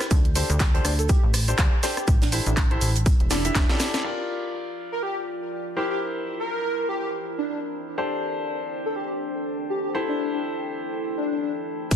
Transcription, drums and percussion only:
0.00 cross-stick medium
0.00 snare medium
0.00 closed hi-hat medium
0.00 cabasa soft
0.11 kick loud
0.11 closed hi-hat medium
0.11 cabasa soft
0.11 shaker medium
0.25 closed hi-hat soft
0.35 open hi-hat medium
0.35 cabasa medium
0.35 shaker medium
0.50 closed hi-hat medium
0.50 cabasa soft
0.60 kick loud
0.60 snare loud
0.60 clap loud
0.60 closed hi-hat medium
0.60 cabasa soft
0.60 shaker medium
0.75 closed hi-hat soft
0.85 cross-stick medium
0.85 open hi-hat medium
0.85 cabasa medium
0.85 shaker medium
0.99 closed hi-hat soft
0.99 cabasa soft
1.09 kick loud
1.09 closed hi-hat medium
1.09 cabasa soft
1.09 shaker medium
1.34 cross-stick medium
1.34 open hi-hat loud
1.34 cabasa medium
1.34 shaker medium
1.48 closed hi-hat medium
1.48 cabasa soft
1.58 kick loud
1.58 clap loud
1.58 closed hi-hat medium
1.58 cabasa soft
1.58 shaker medium
1.83 snare loud
1.83 open hi-hat medium
1.83 cabasa medium
1.83 shaker medium
1.97 cross-stick medium
1.97 closed hi-hat medium
1.97 cabasa soft
2.07 kick loud
2.07 closed hi-hat medium
2.07 cabasa soft
2.07 shaker medium
2.22 snare loud
2.22 closed hi-hat soft
2.22 shaker medium
2.32 open hi-hat medium
2.32 cabasa medium
2.32 shaker medium
2.46 closed hi-hat medium
2.46 cabasa soft
2.57 kick loud
2.57 clap loud
2.57 closed hi-hat medium
2.57 cabasa soft
2.57 shaker medium
2.71 closed hi-hat soft
2.81 open hi-hat medium
2.81 cabasa medium
2.81 shaker medium
2.96 closed hi-hat soft
2.96 cabasa soft
3.06 kick loud
3.06 closed hi-hat medium
3.06 cabasa soft
3.06 shaker medium
3.20 closed hi-hat soft
3.30 snare medium
3.30 open hi-hat loud
3.30 cabasa medium
3.30 shaker medium
3.45 closed hi-hat soft
3.45 closed hi-hat medium
3.45 cabasa soft
3.55 kick loud
3.55 snare medium
3.55 clap loud
3.55 closed hi-hat medium
3.55 cabasa soft
3.55 shaker medium
3.69 snare medium
3.69 closed hi-hat soft
3.79 snare medium
3.79 open hi-hat loud
3.79 cabasa medium
3.79 shaker medium
3.94 snare medium
3.94 closed hi-hat medium
3.94 cabasa soft
4.04 crash medium
11.91 kick loud
11.91 closed hi-hat medium
11.91 crash loud
11.91 cabasa soft
11.91 shaker medium

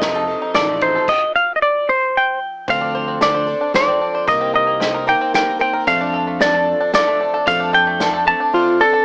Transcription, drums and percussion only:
0.01 snare medium
0.01 ride soft
0.54 snare medium
0.54 ride soft
0.81 ride medium
1.08 kick medium
1.08 crash medium
2.68 kick loud
2.68 closed hi-hat medium
3.21 snare medium
3.21 closed hi-hat medium
3.74 snare medium
3.74 closed hi-hat medium
4.28 kick medium
4.28 closed hi-hat medium
4.81 snare medium
4.81 closed hi-hat medium
5.34 snare medium
5.34 closed hi-hat medium
5.87 kick loud
5.87 closed hi-hat medium
6.40 snare medium
6.40 closed hi-hat medium
6.93 snare medium
6.93 closed hi-hat medium
7.47 kick loud
7.47 closed hi-hat medium
8.00 snare medium
8.00 closed hi-hat medium

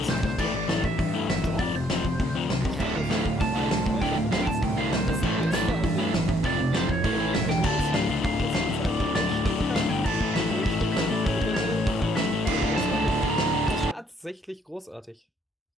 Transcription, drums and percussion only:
0.08 snare loud
0.08 open hi-hat medium
0.23 kick loud
0.39 kick medium
0.39 crash medium
0.69 snare loud
0.69 open hi-hat medium
0.84 kick medium
0.99 kick medium
0.99 open hi-hat medium
1.30 snare loud
1.30 open hi-hat medium
1.44 kick loud
1.59 kick medium
1.59 open hi-hat medium
1.90 snare loud
1.90 open hi-hat medium
2.05 kick medium
2.20 kick loud
2.20 open hi-hat medium
2.50 snare loud
2.50 open hi-hat medium
2.65 kick medium
2.80 kick loud
2.80 crash medium
3.11 snare loud
3.11 open hi-hat medium
3.26 kick medium
3.41 kick loud
3.41 open hi-hat medium
3.71 snare loud
3.71 open hi-hat medium
3.86 kick medium
4.01 kick medium
4.01 open hi-hat medium
4.32 snare loud
4.32 open hi-hat medium
4.47 kick medium
4.63 kick loud
4.63 open hi-hat medium
4.92 snare loud
4.92 open hi-hat medium
5.08 kick medium
5.23 kick medium
5.23 crash medium
5.53 snare loud
5.53 open hi-hat medium
5.69 kick medium
5.84 kick loud
5.84 open hi-hat medium
6.14 snare loud
6.14 open hi-hat medium
6.29 kick medium
6.44 kick medium
6.44 open hi-hat medium
6.74 snare loud
6.74 open hi-hat medium
6.89 kick medium
7.04 kick loud
7.04 open hi-hat medium
7.34 snare loud
7.34 open hi-hat medium
7.50 snare medium
7.64 kick loud
7.64 crash loud
7.79 kick medium
7.94 snare loud
7.94 open hi-hat medium
8.24 kick loud
8.24 open hi-hat medium
8.40 kick medium
8.54 snare loud
8.54 open hi-hat medium
8.85 kick loud
8.85 open hi-hat medium
9.00 kick medium
9.15 snare loud
9.15 open hi-hat medium
9.46 kick loud
9.46 open hi-hat medium
9.61 kick medium
9.76 snare loud
9.76 open hi-hat medium
10.06 kick loud
10.06 crash loud
10.21 kick medium
10.36 snare loud
10.36 open hi-hat medium
10.66 kick loud
10.66 open hi-hat medium
10.81 kick medium
10.96 snare loud
10.96 open hi-hat medium
11.26 kick loud
11.26 open hi-hat medium
11.41 kick medium
11.56 snare loud
11.56 open hi-hat medium
11.87 kick loud
11.87 open hi-hat medium
12.02 kick medium
12.16 snare loud
12.16 open hi-hat medium
12.47 kick loud
12.47 crash loud
12.63 kick medium
12.77 snare loud
12.77 open hi-hat medium
13.08 kick loud
13.08 open hi-hat medium
13.23 kick medium
13.38 snare loud
13.38 open hi-hat medium
13.68 kick loud
13.68 open hi-hat medium
13.83 kick medium

